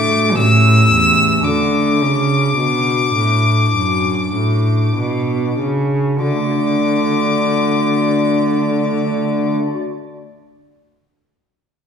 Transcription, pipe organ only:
Already playing: A3 D4 F#4
0.33 A3 C#4 G4
0.38 A2
0.91 E2
1.40 A3 D4 F#4
1.45 D3
2.00 C#3
2.58 B2
3.15 A2
3.74 F#2
4.35 A2
4.96 B2
5.59 C#3
6.23 D3
6.30 A3
6.38 D4
6.44 F#4
6.51 D5

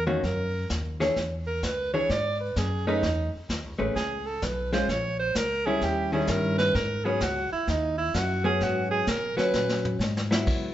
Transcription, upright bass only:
Already playing: E2
0.24 F#2
0.70 D#2
1.16 E2
1.63 C#2
2.09 G#2
2.56 F#2
3.03 E2
3.34 muted upright bass stroke
3.49 D#2
3.64 C#2
3.79 A1
3.96 C#2
4.42 B1
4.88 A#1
5.35 C#2
5.82 D#2
6.28 G2
6.75 G#2
7.21 C#2
7.52 muted upright bass stroke
7.68 D#2
8.14 F#2
8.61 G#2
9.07 B2
9.37 muted upright bass stroke
9.54 A#2
9.99 G#2
10.47 C#2

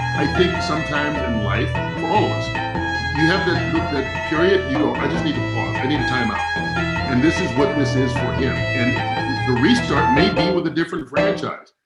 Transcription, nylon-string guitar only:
0.15 B2 D3 G#3 B3 E4
0.35 G#3 B3 E4
0.54 C3 A3 C4 F4
0.95 C3 E3 A3 C4 F4
1.14 A3 C4 F4
1.35 muted nylon-string guitar stroke
1.75 B2 D3 G#3 B3 E4
1.95 G#3 B3 E4
2.15 E3 G3 C4 E4
2.55 E3 G3 C4 E4
2.75 G3 C4 E4
2.95 muted nylon-string guitar stroke
3.34 B2 D3 G#3 B3 E4
3.54 G#3 B3 E4
3.76 C3 A3 C4 F4
4.16 C3 E3 A3 C4 F4
4.36 A3 C4 F4
4.56 muted nylon-string guitar stroke
4.96 B2 D3 G#3 B3 E4
5.15 G#3 B3 E4
5.36 E3 G3 C4 E4
5.76 E3 G3 C4 E4
5.96 G3 C4 E4
6.18 muted nylon-string guitar stroke
6.55 B2 D3 G#3 B3 E4
6.76 G#3 B3 E4
6.96 C3 A3 C4 F4
7.37 C3 E3 A3 C4 F4
7.56 A3 C4 F4
7.77 muted nylon-string guitar stroke
8.17 B2 D3 G#3 B3 E4
8.36 G#3 B3 E4
8.56 E3 G3 C4 E4
8.97 E3 G3 C4 E4
9.17 G3 C4 E4
9.37 muted nylon-string guitar stroke
9.76 B2 D3 G#3 B3 E4
9.96 G#3 B3 E4
10.17 F3 A3 C4
10.37 F3 A3 C4
11.16 E3 G#3 B3

